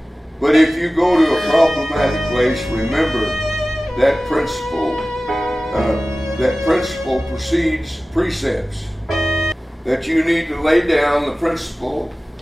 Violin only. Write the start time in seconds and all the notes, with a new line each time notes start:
0.54 E5
1.03 D#5
1.97 D#5
2.46 C#5
2.92 D#5
3.88 B4
5.78 C#5
9.11 D#5